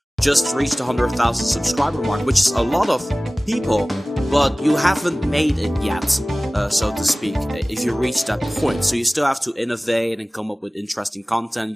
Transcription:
0.18 analog synth bass G1, kick, closed hi-hat, muted conga, low conga
0.33 analog polysynth B3 D4 E4 A4, muted clean electric guitar stroke, closed hi-hat
0.45 clean electric guitar E4, closed hi-hat
0.60 analog synth bass A1, clean electric guitar D4, closed hi-hat, high conga
0.72 muted clean electric guitar stroke, snare, clap
0.86 analog polysynth B3 D4 E4 A4, closed hi-hat, high conga
0.98 analog synth bass B1, clean electric guitar D4, kick, closed hi-hat, muted conga
1.13 clean electric guitar B3, closed hi-hat
1.24 analog synth bass B1, kick, closed hi-hat
1.39 clean electric guitar A3, analog polysynth B3 D4 E4 A4, closed hi-hat
1.51 analog synth bass A1, muted clean electric guitar stroke, kick, closed hi-hat, muted conga, high conga
1.66 clean electric guitar B3, closed hi-hat
1.78 analog synth bass G1, muted clean electric guitar stroke, snare, clap, muted conga
1.92 analog polysynth B3 D4 E4 A4, closed hi-hat
2.04 analog synth bass G#1, clean electric guitar D4, open hi-hat, muted conga, high conga, low conga
2.19 clean electric guitar B3, closed hi-hat
2.31 analog synth bass G1, kick, closed hi-hat, muted conga, low conga
2.45 analog polysynth B3 D4 E4 G4, muted clean electric guitar stroke, closed hi-hat
2.57 clean electric guitar E4, kick, closed hi-hat, muted conga
2.72 analog synth bass B1, clean electric guitar D4, closed hi-hat, high conga
2.84 muted clean electric guitar stroke, snare, clap
2.98 analog polysynth B3 D4 E4 A4, closed hi-hat, high conga
3.10 analog synth bass A1, clean electric guitar D4, kick, closed hi-hat, muted conga
3.26 clean electric guitar B3, closed hi-hat
3.37 kick, closed hi-hat, muted conga
3.51 clean electric guitar A3, analog polysynth B3 D4 E4 A4, closed hi-hat
3.63 analog synth bass G1, muted clean electric guitar stroke, closed hi-hat, high conga
3.78 clean electric guitar B3, closed hi-hat
3.90 analog synth bass G2, muted clean electric guitar stroke, snare, clap, muted conga
4.05 analog polysynth B3 D4 E4 A4, closed hi-hat
4.16 analog synth bass C2, analog polysynth A3 D4 E4 G4, clean electric guitar C4, kick, open hi-hat, muted conga, high conga, low conga
4.31 analog synth bass C#2, clean electric guitar B3, closed hi-hat
4.43 analog synth bass C2, kick, closed hi-hat, muted conga, low conga
4.57 analog polysynth A3 D4 E4 G4, muted clean electric guitar stroke, closed hi-hat
4.70 clean electric guitar E4, closed hi-hat, muted conga
4.84 analog synth bass D2, clean electric guitar D4, closed hi-hat, high conga
4.96 muted clean electric guitar stroke, snare, clap
5.11 analog polysynth A3 D4 E4 G4, closed hi-hat, high conga
5.23 analog synth bass E2, clean electric guitar D4, kick, closed hi-hat
5.38 clean electric guitar C4, closed hi-hat
5.49 analog synth bass E2, kick, closed hi-hat, muted conga
5.64 analog polysynth A3 D4 E4 G4, clean electric guitar B3, closed hi-hat
5.76 analog synth bass D2, muted clean electric guitar stroke, kick, closed hi-hat, muted conga, high conga
5.91 clean electric guitar C4, closed hi-hat
6.02 analog synth bass C2, muted clean electric guitar stroke, snare, clap
6.17 analog polysynth A3 D4 E4 G4, closed hi-hat
6.29 analog synth bass C#2, clean electric guitar D4, open hi-hat, muted conga, high conga, low conga
6.44 clean electric guitar C4, closed hi-hat
6.55 analog synth bass C2, kick, closed hi-hat, low conga
6.70 analog polysynth A3 D4 E4 G4, muted clean electric guitar stroke, closed hi-hat
6.82 clean electric guitar E4, kick, closed hi-hat, muted conga
6.97 analog synth bass E2, clean electric guitar D4, closed hi-hat, high conga
7.09 muted clean electric guitar stroke, snare, clap, muted conga
7.23 analog polysynth A3 D4 E4 A4, closed hi-hat, high conga
7.35 analog synth bass D2, clean electric guitar D4, kick, closed hi-hat
7.50 clean electric guitar C4, closed hi-hat
7.62 kick, closed hi-hat, muted conga
7.76 analog polysynth A3 D4 E4 G4, clean electric guitar B3, closed hi-hat
7.88 analog synth bass C2, muted clean electric guitar stroke, closed hi-hat
8.03 clean electric guitar C4, closed hi-hat
8.15 analog polysynth E5, muted clean electric guitar stroke, snare
8.30 analog synth bass A#1, analog polysynth C5
8.41 analog synth bass A1, clean electric guitar D4, analog polysynth A4, snare, muted conga, high conga, low conga
8.56 analog synth bass G#1, clean electric guitar C4, analog polysynth G4, snare
8.68 analog synth bass G1, clean electric guitar B3, analog polysynth B3 D4 E4 A4, snare, floor tom, crash, high conga

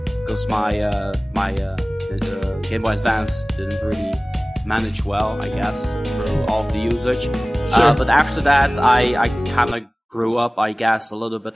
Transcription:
0.06 fingered electric bass G#1, soft synth lead B4, kick, closed hi-hat
0.28 fingered electric bass G#1, closed hi-hat
0.49 soft synth lead C#5, snare, closed hi-hat
0.71 fingered electric bass G#1, soft synth lead D#5, kick, closed hi-hat
0.92 kick, closed hi-hat
1.14 fingered electric bass B1, kick, closed hi-hat
1.35 fingered electric bass B1, snare, closed hi-hat
1.57 fingered electric bass F#1, kick, closed hi-hat
1.78 soft synth lead A#4, kick, closed hi-hat
2.00 soft synth lead A#4, closed hi-hat
2.11 fingered electric bass G#1
2.21 soft synth lead A#4, snare, closed hi-hat
2.43 fingered electric bass F#1, kick, closed hi-hat
2.53 soft synth lead G#4
2.63 soft synth lead A#4, closed hi-hat
2.85 fingered electric bass G#1, soft synth lead B4, closed hi-hat
3.06 soft synth lead C#5, snare, closed hi-hat
3.28 fingered electric bass G#1, kick, closed hi-hat
3.49 fingered electric bass F#1, soft synth lead C#5, kick, closed hi-hat
3.71 closed hi-hat
3.81 fingered electric bass E1
3.92 soft synth lead E5, snare, closed hi-hat
4.13 fingered electric bass F#1, soft synth lead F#5, kick, closed hi-hat
4.34 kick, closed hi-hat
4.56 fingered electric bass E1, kick, closed hi-hat
4.77 fingered electric bass F#1, snare, closed hi-hat
4.99 fingered electric bass F#1, kick, closed hi-hat
5.19 steel-string acoustic guitar G#3 B3 D#4 G#4, clean electric guitar B3, soft synth lead B4, kick, closed hi-hat
5.41 clean electric guitar B3, closed hi-hat
5.52 fingered electric bass A#1, steel-string acoustic guitar G#2 D#3 G#3 B3 D#4 G#4
5.63 clean electric guitar G#4, soft synth lead B4, snare, closed hi-hat
5.84 fingered electric bass G#1, clean electric guitar D#4, kick, closed hi-hat
5.94 steel-string acoustic guitar G#3 B3 D#4 G#4, soft synth lead A#4
6.05 clean electric guitar B3, soft synth lead B4, snare, closed hi-hat
6.26 fingered electric bass F#1, steel-string acoustic guitar G#3 B3 D#4 G#4, clean electric guitar D#4, soft synth lead C#5, closed hi-hat
6.47 fingered electric bass G#1, steel-string acoustic guitar G#3 B3 D#4 G#4, clean electric guitar G#4, soft synth lead D#5, snare, closed hi-hat
6.69 fingered electric bass D#2, clean electric guitar D#4, soft synth lead C#5, kick, closed hi-hat
6.90 fingered electric bass G#1, steel-string acoustic guitar G#3 B3 D#4 G#4, clean electric guitar B3, soft synth lead B4, kick, closed hi-hat
7.12 clean electric guitar B3, soft synth lead B4, closed hi-hat
7.22 fingered electric bass B1, steel-string acoustic guitar G#2 D#3 G#3 B3 D#4 G#4
7.34 clean electric guitar F#4, snare, closed hi-hat
7.44 clean electric guitar G#4
7.55 fingered electric bass G#1, clean electric guitar D#4, kick, closed hi-hat
7.65 steel-string acoustic guitar G#3 B3 D#4 G#4, soft synth lead A#4
7.75 clean electric guitar B3, soft synth lead B4, kick, snare, closed hi-hat
7.97 fingered electric bass B1, steel-string acoustic guitar G#3 B3 D#4 G#4, clean electric guitar D#4, kick, closed hi-hat
8.18 fingered electric bass B1, steel-string acoustic guitar G#3 B3 D#4 G#4, clean electric guitar G#4, soft synth lead C#5, snare, closed hi-hat
8.40 fingered electric bass F#1, steel-string acoustic guitar F#3 A#3 C#4 F#4 G#4, clean electric guitar F#3, kick, closed hi-hat
8.61 clean electric guitar F#3, soft synth lead G#4, kick, closed hi-hat
8.83 clean electric guitar A#3, closed hi-hat
8.93 fingered electric bass A#1, steel-string acoustic guitar F#3 A#3 C#4 F#4 G#4
9.04 clean electric guitar G#4, snare, closed hi-hat
9.25 fingered electric bass F#1, clean electric guitar C#4, kick, closed hi-hat
9.35 steel-string acoustic guitar C#4 F#4 G#4, soft synth lead F#4
9.46 clean electric guitar A#3, soft synth lead G#4, closed hi-hat
9.67 fingered electric bass G#1, steel-string acoustic guitar A#3 C#4 F#4, clean electric guitar C#4, closed hi-hat

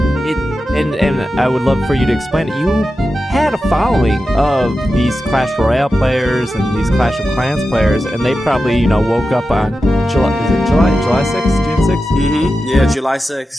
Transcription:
Already playing: bandoneon C5
0.03 upright bass D2, grand piano D2 D3 A3 C4 F#4
0.15 bandoneon A#4
0.35 grand piano A1 A2 D3 A3 C4 F#4, upright bass A1
0.50 bandoneon A4
0.57 bandoneon A#4 C5
0.66 upright bass D2, grand piano D2 D3 A3 C4 F#4, bandoneon C5
0.90 bandoneon D5
0.99 grand piano G1 G2 D3 G3 A#3 G4, upright bass G1, bandoneon A#4
1.33 grand piano D2 D3 G3 A#3 G4, upright bass D2
1.66 grand piano G1 G2 D3 G3 A#3 G4, upright bass G1
1.82 bandoneon G5
1.87 grand piano B1, upright bass B1
1.91 grand piano C2, upright bass C2
1.96 grand piano C#2 D3 F#3 A3, upright bass C#2, bandoneon F#5
2.00 grand piano D2 F#4, upright bass D2, violin section A5
2.32 upright bass A1, grand piano A1 A2 D3 F#3 A3 F#4, bandoneon D5
2.49 bandoneon C5
2.66 upright bass D2, grand piano D2 D3 F#3 A3 F#4, bandoneon D5
2.82 bandoneon D#5
2.98 upright bass G1, grand piano G1 G2 D3 G3 A#3 F4, bandoneon F5, violin section A#5
3.15 bandoneon G5
3.30 upright bass D2, grand piano D2 D3 G3 A#3 F4, bandoneon F5
3.46 bandoneon C5
3.62 upright bass G1, grand piano G1 G2 D3 G3 A#3 F4, bandoneon D5
3.78 bandoneon F5
3.84 upright bass A1, grand piano A1
3.88 upright bass A#1 B1, grand piano A#1 B1
3.93 grand piano C2 C3 D#3 G3 C4 G4, upright bass C2, bandoneon G5, violin section C6
4.09 bandoneon G5
4.26 upright bass G1, grand piano G1 G2 D#3 G3 C4 G4, bandoneon D#5
4.43 bandoneon D5
4.58 upright bass C2, grand piano C2 C3 D#3 G3 C4 G4, bandoneon C5
4.77 upright bass B1, bandoneon D#5
4.81 grand piano B1 C2, upright bass C2
4.89 upright bass C#2, grand piano C#2, bandoneon D5, violin section D6
4.93 upright bass D2, grand piano D2 D3 F#3 A3 F#4
5.08 bandoneon C5
5.25 grand piano A1 A2 D3 F#3 A3 F#4, upright bass A1, bandoneon D5
5.42 bandoneon D#5
5.59 upright bass D2, grand piano D2 D3 F#3 A3 F#4, bandoneon D5
5.75 bandoneon C5
5.91 grand piano G1 G2 D3 G3 A#3 G4, upright bass G1, bandoneon A#4, violin section D6
6.09 bandoneon C5
6.25 upright bass D2, grand piano D2 D3 G3 A#3 G4, bandoneon A#4
6.47 bandoneon G4 A4
6.57 upright bass G1, grand piano G1 G2 D3 G3 A#3 G4, bandoneon G4
6.75 upright bass A1, bandoneon A#4
6.80 grand piano A1 A#1, upright bass A#1
6.85 upright bass B1, grand piano B1
6.90 upright bass C2, grand piano C2 C3 D#3 G3 C4 G4, bandoneon C5, violin section D#6
7.08 bandoneon D#5
7.23 upright bass G1, grand piano G1 G2 D#3 G3 C4 G4, bandoneon D5
7.40 bandoneon C5
7.55 upright bass C2, grand piano C2 C3 D#3 G3 C4 G4, bandoneon D5
7.72 upright bass B1, bandoneon D#5
7.77 grand piano B1 C2, upright bass C2
7.83 upright bass C#2 D2, grand piano C#2
7.88 grand piano D2 D3 A3 C4 F#4, bandoneon D5, violin section D6
8.04 bandoneon C5
8.20 upright bass A1, grand piano A1 A2 D3 A3 C4 F#4, bandoneon A#4
8.35 bandoneon A4
8.52 grand piano D2 D3 A3 C4 F#4, upright bass D2, bandoneon C5, violin section A5
8.69 bandoneon D5
8.73 upright bass E1, grand piano E2
8.77 upright bass F1, grand piano F2
8.81 upright bass F#1, grand piano F#2 D3 G3 G4
8.85 grand piano G1 G2 A#3, upright bass G1, bandoneon A#4, violin section A#5
9.17 upright bass D2, grand piano D2 D3 G3 A#3 G4, violin section G5
9.50 grand piano G1 G2 D3 G3 A#3 G4, upright bass G1, bandoneon D4
9.71 bandoneon C4
9.82 grand piano G1 G2 D3 G3 A#3 G4, upright bass G1, bandoneon A#3, violin section A#5
10.15 grand piano D2 D3 G3 A#3 G4, upright bass D2, hollow-body jazz guitar D4
10.33 hollow-body jazz guitar C4
10.41 hollow-body jazz guitar D4
10.48 grand piano G1 G2 D3 G3 A#3 G4, upright bass G1, hollow-body jazz guitar C4
10.68 upright bass E1, grand piano E2 F2
10.72 upright bass F1, grand piano F#2, hollow-body jazz guitar D4
10.76 upright bass F#1, grand piano G1 G2 D#3 G3 C4 G4, hollow-body jazz guitar D#4
10.81 upright bass G1, violin section C6
10.95 hollow-body jazz guitar F#4
11.03 hollow-body jazz guitar G4
11.11 grand piano G1 G2 D#3 G3 C4 G4, upright bass G1
11.44 grand piano G1 G2 D#3 G3 C4 G4, upright bass G1
11.77 upright bass A1, grand piano A1 A2 E3 A3 C#4 G4, violin section B5
12.10 upright bass E1, grand piano E1 E2 E3 A3 C#4 G4
12.41 grand piano A1 A2 E3 A3 C#4 G4, upright bass A1
12.73 grand piano D2 D3 G3 A#3 G4, upright bass D2, bandoneon A#3, violin section A#5

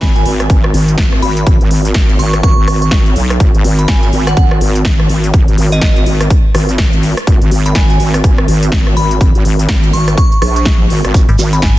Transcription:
0.01 wobble bass G#1, synth bell G#5, kick, snare, closed hi-hat
0.16 synth bell G#5, closed hi-hat
0.26 wobble bass G#1, open hi-hat
0.40 cross-stick, closed hi-hat
0.50 wobble bass G#1, kick, closed hi-hat
0.64 cross-stick
0.74 wobble bass G#1, open hi-hat
0.88 closed hi-hat
0.98 kick, snare, closed hi-hat
1.13 cross-stick
1.22 wobble bass G#1, synth bell B5, open hi-hat
1.37 closed hi-hat
1.47 wobble bass G#1, kick, closed hi-hat
1.61 wobble bass G#1, closed hi-hat
1.71 wobble bass G#1, open hi-hat
1.85 closed hi-hat
1.94 wobble bass G#1, kick, snare, closed hi-hat
2.09 closed hi-hat
2.19 wobble bass G#1, synth bell C#6, open hi-hat
2.33 cross-stick, closed hi-hat
2.43 wobble bass G#1, synth bell C#6, kick, closed hi-hat
2.58 wobble bass G#1
2.67 synth bell C#6, cross-stick, open hi-hat
2.82 synth bell C#6, closed hi-hat
2.91 wobble bass G#1, kick, snare, closed hi-hat
3.06 closed hi-hat
3.16 wobble bass B1, open hi-hat
3.30 cross-stick, closed hi-hat
3.40 wobble bass G#1, kick, closed hi-hat
3.54 wobble bass G#1, closed hi-hat
3.64 wobble bass G#1, open hi-hat
3.79 synth bell B5, closed hi-hat
3.88 wobble bass G#1, synth bell G#5, kick, snare, closed hi-hat
4.03 synth bell G#5, closed hi-hat
4.13 wobble bass G#1, open hi-hat
4.27 synth bell F#5, cross-stick, closed hi-hat
4.37 wobble bass G#1, kick, closed hi-hat
4.51 cross-stick
4.61 wobble bass G#1, open hi-hat
4.75 closed hi-hat
4.85 kick, snare, closed hi-hat
5.00 cross-stick
5.09 wobble bass G#1, open hi-hat
5.24 closed hi-hat
5.34 wobble bass G#1, kick, closed hi-hat
5.48 wobble bass G#1, closed hi-hat
5.58 wobble bass G#1, open hi-hat
5.72 synth bell D#5, closed hi-hat
5.81 wobble bass G#1, kick, snare, closed hi-hat
5.96 closed hi-hat
6.06 wobble bass G#1, open hi-hat
6.21 cross-stick, closed hi-hat
6.30 kick, closed hi-hat
6.55 wobble bass G#1, cross-stick, open hi-hat
6.69 closed hi-hat
6.78 kick, snare, closed hi-hat
6.93 wobble bass G#1, closed hi-hat
7.03 open hi-hat
7.17 cross-stick, closed hi-hat
7.27 wobble bass G#1, kick, closed hi-hat
7.42 wobble bass G#1, closed hi-hat
7.51 wobble bass G#1, open hi-hat
7.66 synth bell B5, closed hi-hat
7.75 wobble bass G#1, synth bell G#5, kick, snare, closed hi-hat
7.90 synth bell G#5, closed hi-hat
8.00 wobble bass G#1, open hi-hat
8.14 cross-stick, closed hi-hat
8.24 wobble bass G#1, kick, closed hi-hat
8.38 cross-stick
8.48 wobble bass G#1, open hi-hat
8.63 closed hi-hat
8.72 kick, snare, closed hi-hat
8.87 cross-stick
8.97 wobble bass G#1, synth bell B5, open hi-hat
9.11 closed hi-hat
9.21 wobble bass G#1, kick, closed hi-hat
9.35 wobble bass G#1, closed hi-hat
9.45 wobble bass G#1, open hi-hat
9.59 closed hi-hat
9.69 wobble bass G#1, kick, snare, closed hi-hat
9.84 closed hi-hat
9.93 wobble bass G#1, synth bell C#6, open hi-hat
10.08 cross-stick, closed hi-hat
10.18 synth bell C#6, kick, closed hi-hat
10.32 closed hi-hat
10.42 wobble bass A#1, synth bell C#6, cross-stick, open hi-hat
10.56 synth bell C#6, closed hi-hat
10.65 kick, snare, closed hi-hat
10.90 wobble bass G#1, open hi-hat
11.04 wobble bass G#1, cross-stick, closed hi-hat
11.14 wobble bass G#1, kick, closed hi-hat, shekere
11.29 fm bass G#1, closed hi-hat
11.39 wobble bass G#1, open hi-hat, shekere
11.53 synth bell B5, closed hi-hat, shekere
11.62 fm bass G#1, synth bell G#5, kick, snare, closed hi-hat, shekere

